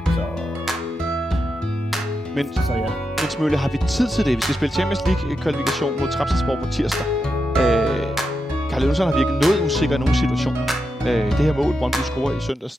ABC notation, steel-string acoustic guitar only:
X:1
M:4/4
L:1/8
Q:"Swing 16ths" 1/4=96
K:E
V:1 name="Steel-string acoustic guitar"
E, B, G E B, E G B, | F, C A F C F A C | E, B, G E B, E G C, | C, C G D C D G B,, |
B,, C B D C D B C |]